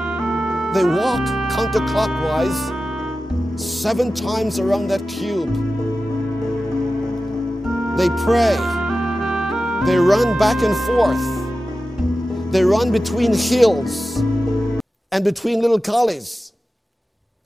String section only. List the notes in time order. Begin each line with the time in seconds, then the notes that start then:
Already playing: D#3 G3 F4
1.12 C3 D#3
3.29 B2 G#3 E4
5.46 C#3 A3
7.64 D#3 G3 F4
9.81 C3 D#4
11.98 B2 G#3 E4
14.16 C#3 A3